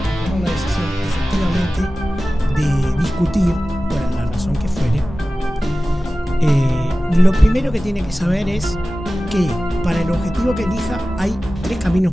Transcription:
<<
  \new Staff \with { instrumentName = "Tonewheel organ" } { \time 4/4 \key c \major \tempo 4 = 140 r1 | \key c \mixolydian g'4 \tuplet 3/2 { a'4~ a'16 a'16 g'4~ g'16 g'16 } e'4 | e'2 r2 | g'4 f'4 f'4 e'4 |
f'8 a'4 r2 r8 | f'4 g'4 f'4 e'4 | e'2 r2 | }
  \new Staff \with { instrumentName = "Distorted electric guitar" } { \clef bass \time 4/4 \key c \major <a e' a'>8 <c g>8 <c g c'>8 <g d' g'>4 <c g c'>4 <g d' g'>8 | \key c \mixolydian r1 | r1 | r1 |
r1 | <bes, f>8 <bes, f>8 <bes, g>8 <bes, g>8 <bes, f>8 <bes, f>8 <bes, g>8 <bes, g>8 | <c g>8 <c g>8 <c a>8 <c a>8 <c g>8 <c g>8 <c a>8 <c a>8 | }
  \new Staff \with { instrumentName = "Overdriven electric guitar" } { \clef bass \time 4/4 \key c \major <a e' a'>8 <c g>8 <c g c'>8 <g d' g'>4 <c g c'>4 <g d' g'>8 | \key c \mixolydian <c g>8 <c g>8 <c a>8 <c a>8 <c g>8 <c g>8 <c a>8 <c a>8 | <c g>8 <c g>8 <c a>8 <c a>8 <c g>8 <c g>8 <c a>8 <c a>8 | <f, c>8 <f, c>8 <f, d>8 <f, d>8 <f, c>8 <f, c>8 <f, d>8 <f, d>8 |
<f, c>8 <f, c>8 <f, d>8 <f, d>8 <f, c>8 <f, c>8 <f, d>8 <f, d>8 | <bes, f>8 <bes, f>8 <bes, g>8 <bes, g>8 <bes, f>8 <bes, f>8 <bes, g>8 <bes, g>8 | <c g>8 <c g>8 <c a>8 <c a>8 <c g>8 <c g>8 <c a>8 <c a>8 | }
  \new Staff \with { instrumentName = "Analog synth bass" } { \clef bass \time 4/4 \key c \major a,8 c,8 c,8 g,4 c,4 g,8 | \key c \mixolydian c,4 c,8 c,8 c,8 c,8 c,8 c,8 | c,4 c,8 c,8 c,8 c,8 c,8 c,8 | f,,4 f,,8 f,,8 f,,8 f,,8 f,,8 f,,8 |
f,,4 f,,8 f,,8 f,,8 f,,8 f,,8 a,,8 | bes,,4 bes,,8 bes,,8 bes,,8 bes,,8 bes,,8 bes,,8 | c,4 c,8 c,8 c,8 c,8 c,8 d,8 | }
  \new DrumStaff \with { instrumentName = "Drums" } \drummode { \time 4/4 <bd cymr>8 cymr8 <cymr sn>8 <cymc bd>8 r8 cymr8 <cymr sn>8 sn16 tomfh16 | <hh bd>8 hh8 <hh sn>8 hh8 hh8 <hh bd>8 <hh sn>8 <hh bd>8 | <hh bd>8 hh8 <hh sn>8 hh8 hh8 <hh bd>8 <hh sn>8 <hh bd>8 | <hh bd>8 hh8 <hh sn>8 hh8 hh8 <hh bd>8 <hh sn>8 <hh bd>8 |
<hh bd>8 hh8 <hh sn>8 hh8 hh8 <hh bd>16 sn16 bd16 bd16 bd16 tomfh16 | <hh bd>8 hh8 <hh sn>8 hh8 hh8 <hh bd>8 <hh sn>8 <hh bd>8 | <hh bd>8 hh8 <hh sn>8 hh8 hh8 <hh bd>16 sn16 <hh sn>8 <hh bd>8 | }
>>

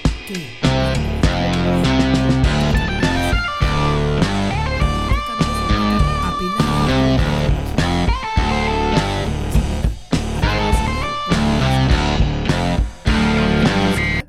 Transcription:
<<
  \new Staff \with { instrumentName = "Lead electric guitar" } { \time 4/4 \key d \minor \tempo 4 = 101 r1 | r8 a''16 g''16 a''16 g''16 f''16 d''16 d''8 r4 a'16 c''16 | d''8 d''2. r8 | r4. c''16 a'8 c''16 a'8 r4 |
r4. c''16 a'8 c''16 d''8 r4 | r2 <f'' a''>8 <f'' a''>8 <f'' a''>8 <a'' c'''>8 | }
  \new Staff \with { instrumentName = "Overdriven electric guitar" } { \clef bass \time 4/4 \key d \minor r4 c8 d,8 f,4 c4 | d,8 d,8 f,8 r8 d,4 g,8 d,8 | d,8 r8 d,8 gis,8 d,8 r8 d,8 c8 | d,8 d,8 f,8 r8 d,4 g,8 d,8 |
d,8 r8 d,8 gis,8 d,8 r8 d,8 c8 | d,8 d,8 f,8 r8 d,4 g,8 d,8 | }
  \new Staff \with { instrumentName = "Fingered electric bass" } { \clef bass \time 4/4 \key d \minor r4 c,8 d,,8 f,,4 c,4 | d,,8 d,,8 f,,8 r8 d,,4 g,,8 d,,8 | d,,8 r8 d,,8 gis,,8 d,,8 r8 d,,8 c,8 | d,,8 d,,8 f,,8 r8 d,,4 g,,8 d,,8 |
d,,8 r8 d,,8 gis,,8 d,,8 r8 d,,8 c,8 | d,,8 d,,8 f,,8 r8 d,,4 g,,8 d,,8 | }
  \new DrumStaff \with { instrumentName = "Drums" } \drummode { \time 4/4 <bd cymr sn>8 cymr8 <cymr sn>8 cymr8 <bd cymr sn>8 cymr8 sn16 sn16 sn16 sn16 | <cymc bd>8 bd8 <hho sn>8 bd8 <hho bd>4 <hho sn>4 | <hho bd>8 bd8 <hho sn>8 bd8 <hho bd>4 <hho sn>4 | <hho bd>8 bd8 <hho sn>8 bd8 <hho bd>4 <hho sn>4 |
<hho bd>8 bd8 <hho sn>8 bd8 <hho bd>4 <hho sn>4 | <cymc bd>8 bd8 <hho sn>8 bd8 <hho bd>4 <hho sn>4 | }
>>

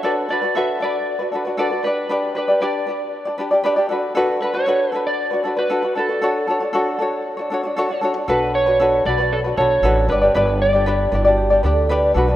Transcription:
<<
  \new Staff \with { instrumentName = "Electric slide guitar" } { \time 4/4 \key b \minor \tempo 4 = 116 d''8 d''8 e''8 d''4. d''8 b'8~ | b'8 b'8 d''2 r4 | r8 b'16 cis''4 d''4 b'8. a'8~ | a'2.~ a'8 r8 |
b'8 cis''4 d''8 a'8 cis''4 b'8 | b'8 d''4. r2 | }
  \new Staff \with { instrumentName = "Ukulele" } { \time 4/4 \key b \minor <d' fis' a' b'>8 <d' fis' a' b'>16 <d' fis' b'>16 <d' fis' a' b'>8 <d' fis' a' b'>8. <d' fis' b'>16 <d' fis' a' b'>16 <d' fis' b'>16 <d' fis' a' b'>16 <d' fis' b'>16 <d' g' b' d''>8 | <d' g' b' d''>8 <d' g' b' d''>16 <d' g' d''>16 <d' g' b' d''>8 <d' g' b' d''>8. <d' g' d''>16 <d' g' b' d''>16 <d' g' d''>16 <d' g' b' d''>16 <d' g' d''>16 <d' fis' a' b'>8 | <d' fis' a' b'>8 <d' fis' a' b'>16 <d' fis' b'>16 <d' fis' a' b'>8 <d' fis' a' b'>8. <d' fis' b'>16 <d' fis' a' b'>16 <d' fis' b'>16 <d' fis' a' b'>16 <d' fis' b'>16 <d' fis' a' b'>16 <d' fis' b'>16 | <d' fis' a' cis''>8 <d' fis' a' cis''>16 <d' fis' cis''>16 <d' fis' a' cis''>8 <d' fis' a' cis''>8. <d' fis' cis''>16 <d' fis' a' cis''>16 <d' fis' cis''>16 <d' fis' a' cis''>16 <d' fis' cis''>16 <d' fis' a' cis''>16 <d' fis' cis''>16 |
<d' fis' a' b'>8. <d' fis' b'>16 <d' fis' a' b'>8 <d' fis' a' b'>16 <d' fis' b'>8 <d' fis' b'>16 <d' fis' a' b'>8 <d' fis' a' b'>8 <d' g' b' d''>16 <d' g' d''>16 | <d' g' b' d''>8. <d' g' d''>16 <d' g' b' d''>8 <d' g' b' d''>16 <d' g' d''>8 <d' g' d''>16 <d' g' b' d''>8 <d' g' b' d''>8 <d' fis' a' b'>16 <d' fis' b'>16 | }
  \new Staff \with { instrumentName = "Vibraphone" } { \time 4/4 \key b \minor r1 | r1 | r1 | r1 |
r1 | r4 \tuplet 3/2 { r8. e'16 fis'8 g'4 a'8 } b'8. r16 | }
  \new Staff \with { instrumentName = "Upright bass" } { \clef bass \time 4/4 \key b \minor r1 | r1 | r1 | r1 |
b,,4. b,,4 b,,8 a,,8 g,,8 | g,,4. g,,4 d,4 b,,8 | }
>>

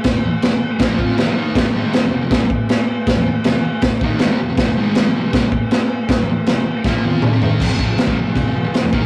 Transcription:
<<
  \new Staff \with { instrumentName = "Distorted electric guitar" } { \clef bass \time 4/4 \key c \dorian \tempo 4 = 159 r4 <f, c>16 r8. <bes, f bes>8 <f c' f'>8 <ees bes>16 <f, c>16 <ees bes ees'>8 | <f, c>16 <f, c>16 <aes, ees aes>8. <f, c>16 <f, c>16 <f, c>16 <c g>16 r4. r16 | r4 <f, c>16 r4 r16 <ees bes ees'>8 <aes, ees>16 <c g>16 <f, c>16 <f, c>16 | <f, c>16 <f, c>16 <aes, ees aes>8. <f, c>16 <f, c>16 <f, c>16 <c g>16 r4. r16 |
r4 <f, c>16 r8. <bes, f bes>8 <f c' f'>8 <ees bes>16 <f, c>16 <ees bes ees'>8 | \key c \mixolydian <f, c>16 r16 <bes, f>16 <f, c>16 r16 <aes, ees>16 <f, c>16 <f, c>16 <f, c>16 <f, c>16 r16 <f, c>16 r8 <ees bes>16 r16 | }
  \new DrumStaff \with { instrumentName = "Drums" } \drummode { \time 4/4 <cymc bd sn>4 <cymc sn>4 <cymc bd sn>8 bd8 <cymc sn>4 | <cymc bd sn>4 <cymc sn>4 <cymc bd sn>8 bd8 <cymc sn>4 | <cymc bd sn>4 <cymc sn>4 <cymc bd sn>8 bd8 <cymc sn>4 | <cymc bd sn>4 <cymc sn>4 <cymc bd sn>8 bd8 <cymc sn>4 |
<cymc bd sn>4 <cymc sn>4 <bd sn>8 tommh8 toml8 tomfh8 | <cymc bd>8 bd8 <cymc sn>16 bd8. <cymc bd>4 <cymc sn>8 bd8 | }
>>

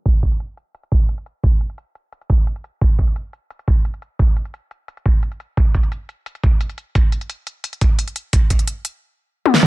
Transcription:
\new DrumStaff \with { instrumentName = "Drums" } \drummode { \time 4/4 \tempo 4 = 174 <hh bd>8 <hh bd>16 hh16 hh8 hh8 hh16 hh16 <hh bd>8 hh16 hh16 hh8 | <hh bd>8 hh16 hh16 hh8 hh8 hh16 hh16 <hh bd>8 hh16 hh16 hh8 | <hh bd>8 <hh bd>16 hh16 hh8 hh8 hh16 hh16 <hh bd>8 hh16 hh16 hh8 | <hh bd>8 hh16 hh16 hh8 hh8 hh16 hh16 <hh bd>8 hh16 hh16 hh8 |
<hh bd>8 <hh bd>16 hh16 hh8 hh8 hh16 hh16 <hh bd>8 hh16 hh16 hh8 | <hh bd>8 hh16 hh16 hh8 hh8 hh16 hh16 <hh bd>8 hh16 hh16 hh8 | <hh bd>8 <hh bd>16 hh16 hh8 hh8 r4 r16 tommh16 sn16 toml16 | }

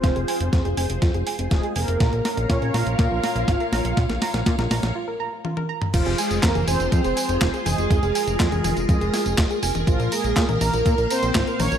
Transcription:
<<
  \new Staff \with { instrumentName = "String machine" } { \time 4/4 \key f \minor \tempo 4 = 122 << { c''1 | <bes f''>1~ | <bes f''>2 r2 | c''1 |
bes'1 | <bes f''>1 | } \\ { <f' aes'>1 | <bes' des''>1~ | <bes' des''>2 r2 | <f' aes'>1~ |
<f' aes'>1 | r1 | } >> }
  \new Staff \with { instrumentName = "Synth arpeggio sound" } { \time 4/4 \key f \minor f'16 aes'16 aes''16 r16 f'16 aes'16 aes''16 r16 f'16 aes'16 aes''16 r16 f'16 aes'16 aes''16 r16 | f'16 bes'16 bes''16 r16 f'16 bes'16 bes''16 r16 f'16 bes'16 bes''16 r16 f'16 bes'16 bes''16 r16 | f'16 bes'16 bes''16 r16 f'16 bes'16 bes''16 r16 f'16 bes'16 bes''16 r16 f'16 bes'16 bes''16 r16 | f'16 aes'16 aes''16 r16 f'16 aes'16 aes''16 r16 f'16 aes'16 aes''16 r16 f'16 aes'16 aes''16 r16 |
f'16 aes'16 aes''16 r16 f'16 aes'16 aes''16 r16 f'16 aes'16 aes''16 r16 f'16 aes'16 aes''16 r16 | f'16 bes'16 bes''16 r16 f'16 bes'16 bes''16 r16 f'16 bes'16 bes''16 r16 f'16 bes'16 bes''16 r16 | }
  \new Staff \with { instrumentName = "Analog polysynth" } { \time 4/4 \key f \minor <c' c''>4. r4. <aes aes'>8 <bes bes'>8~ | <bes bes'>4 <des' des''>8 <f' f''>2~ <f' f''>8~ | <f' f''>2 r2 | <f f'>8 <aes aes'>8 <bes bes'>8 <c' c''>8 <c' c''>4. <aes aes'>8~ |
<aes aes'>4 <aes aes'>4 <aes aes'>4. r8 | <f f'>8 <aes aes'>4 <bes bes'>4 <c' c''>4 <des' des''>8 | }
  \new Staff \with { instrumentName = "Analog synth bass" } { \clef bass \time 4/4 \key f \minor f,,16 f,,16 r16 f,,16 f,16 f,,16 f,,16 f,,16 f,16 f,,16 r16 f,,16 ees,,16 r16 f,,16 f,,16 | bes,,16 bes,,16 r16 bes,,16 bes,16 bes,,16 bes,,16 bes,,16 bes,16 bes,,16 r16 bes,,16 aes,,16 r16 bes,,16 bes,,16 | bes,,16 bes,,16 r16 bes,,16 bes,16 bes,,16 bes,,16 bes,,16 r2 | f,,16 f,,16 r16 f,,16 f,16 f,,16 f,,16 f,,16 f,16 f,,16 r16 f,,16 ees,,16 r16 f,,16 f,,16 |
f,,16 f,,16 r16 f,,16 f,16 f,,16 f,,16 f,,16 f,16 f,,16 r16 f,,16 ees,,16 r16 f,,16 f,,16 | bes,,16 bes,,16 r16 bes,,16 bes,16 bes,,16 bes,,16 bes,,16 bes,16 bes,,16 r16 bes,,16 aes,,16 r16 bes,,16 bes,,16 | }
  \new DrumStaff \with { instrumentName = "Drums" } \drummode { \time 4/4 <hh bd sn>16 hh16 hho16 hh16 <hh bd sn>16 hh16 hho16 hh16 <hh bd sn>16 hh16 hho16 hh16 <hh bd sn>16 hh16 hho16 hh16 | <hh bd sn>16 hh16 <hho sn>16 hh16 <hh bd sn>16 hh16 <hho sn>16 hh16 <hh bd sn>8 <hho sn>16 hh16 <hh bd sn>16 hh16 <hho sn>16 hh16 | <hh bd sn>16 <hh sn>16 <hho sn>16 <hh sn>16 <hh bd sn>16 <hh sn>16 <hho sn>16 <hh sn>16 r4 tommh16 tommh8 toml16 | <cymc hh bd tamb>16 <hh tamb>16 <hho tamb>16 <hh tamb>16 <hc hh bd sn tamb>16 <hh tamb tommh>16 <hho tamb tommh>16 <hh tamb>16 <hh bd tamb>16 <hh tamb>16 <hho tamb>16 <hh tamb>16 <hc hh bd sn tamb>16 <hh tamb>16 <hho tamb tommh>16 <hh tamb>16 |
<hh bd tamb>16 <hh tamb>16 <hho tamb>16 <hh tamb>16 <hc hh bd sn tamb>16 <hh tamb tommh>16 <hho tamb tommh>16 <hh tamb>16 <hh bd tamb>16 <hh tamb>16 <hho sn tamb>16 <hh tamb>16 <hc hh bd sn tamb>16 <hh tamb>16 <hho tamb>16 <hh tamb tommh>16 | <hh bd tamb>16 <hh tamb>16 <hho tamb>16 <hh tamb>16 <hc hh bd sn tamb>16 <hh tamb tommh>16 <hho tamb tommh>16 <hh tamb>16 <hh bd tamb>16 <hh tamb>16 <hho tamb>16 <hh tamb>16 <hc hh bd sn tamb>16 <hh tamb>16 <hho tamb tommh>16 <hh tamb>16 | }
>>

